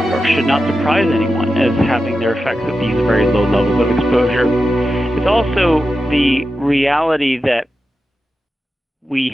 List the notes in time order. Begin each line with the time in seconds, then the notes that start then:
Already playing: F#2 A#3 E4 F#4 F#5
0.23 E4 E5
0.52 D4 D5
0.82 B3 B4
1.14 C#4 C#5
2.46 B1 B3 D4 F#4 B4